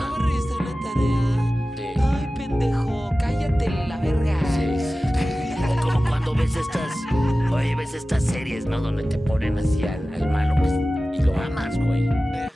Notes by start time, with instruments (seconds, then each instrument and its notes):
Already playing: fm electric piano C#4 F4 F#4 G4 A#4 C5, recorder C#6
0.17 kick, closed hi-hat, high conga
0.21 fingered electric bass C#2
0.57 recorder C6, snare, closed hi-hat, muted conga
0.80 muted conga, high conga
0.95 fingered electric bass A#1, fm electric piano C#4 F4 G#4 C5, kick, closed hi-hat, high conga, low conga
1.34 recorder G#5, closed hi-hat, low conga
1.59 muted conga
1.72 closed hi-hat
1.96 fingered electric bass C2, recorder G#5, kick, high conga
2.10 snare, closed hi-hat, muted conga
2.36 muted fingered electric bass stroke, high conga
2.47 fm electric piano C#4, recorder G#5, closed hi-hat, low conga
2.51 fingered electric bass A#1, fm electric piano F4 G#4 A#4, recorder G5
2.87 fingered electric bass F1, recorder F5, closed hi-hat, muted conga, high conga
3.11 kick
3.23 fm electric piano D#4, closed hi-hat, high conga
3.27 fingered electric bass G#1, fm electric piano G4 G#4 C5
3.49 kick
3.63 fingered electric bass F1, horn section C3 G#3 D#4, snare, closed hi-hat, muted conga
3.87 muted conga, high conga
4.02 fingered electric bass D2, horn section C3 G#3 D#4, fm electric piano D#4 G4 G#4, kick, closed hi-hat, high conga, low conga
4.06 fm electric piano A#4
4.41 fingered electric bass D#2, fm electric piano C#4 F4 F#4 A#4, recorder F#5, kick, closed hi-hat, low conga
4.48 recorder F5
4.69 recorder F#5
4.75 recorder F5
4.80 recorder D#5, closed hi-hat
4.93 recorder F5
5.03 fingered electric bass C#2, recorder F#5, kick, high conga
5.19 snare, closed hi-hat
5.43 muted fingered electric bass stroke, high conga
5.56 fingered electric bass A#1, fm electric piano C#4 F4 F#4, recorder A#5, closed hi-hat, low conga
5.60 fm electric piano A#4
5.95 recorder C#6, kick, closed hi-hat, muted conga, high conga
6.19 muted conga
6.32 kick, closed hi-hat, high conga
6.72 recorder C6, snare, closed hi-hat, muted conga
6.96 high conga
7.07 recorder A5
7.11 fingered electric bass A#1, fm electric piano C#4 F4 G#4 C5, kick, closed hi-hat, high conga, low conga
7.15 recorder A#5
7.50 closed hi-hat, low conga
7.74 muted conga
7.89 closed hi-hat
8.11 fingered electric bass A#1, kick, high conga
8.26 snare, closed hi-hat, muted conga
8.51 fm electric piano G4 C5, muted fingered electric bass stroke, muted conga, high conga
8.65 fingered electric bass G#1, fm electric piano A#4 D#5, closed hi-hat, low conga
8.89 fm electric piano G#4 C#5
9.03 fingered electric bass F1, closed hi-hat, muted conga, high conga
9.26 kick
9.39 fm electric piano D#4 G4, closed hi-hat, high conga
9.44 fingered electric bass G#1, fm electric piano G#4 C5
9.65 kick
9.79 snare, closed hi-hat, muted conga
10.03 high conga
10.17 fingered electric bass D2, fm electric piano D#4 G4, recorder F#5, closed hi-hat, high conga, low conga
10.21 fm electric piano G#4 C5
10.57 fingered electric bass D#2, fm electric piano C#4 D#4 F#4 A#4, kick, closed hi-hat, muted conga, low conga
10.81 muted conga
10.96 recorder D#5, closed hi-hat
11.18 fingered electric bass C#2, kick, high conga
11.31 recorder E5, closed hi-hat, muted conga
11.36 recorder F5, snare
11.59 muted fingered electric bass stroke, muted conga, high conga
11.72 fingered electric bass A#1, fm electric piano C#4 D#4 F#4 A#4, closed hi-hat, low conga
12.11 recorder F#5, kick, closed hi-hat, muted conga, high conga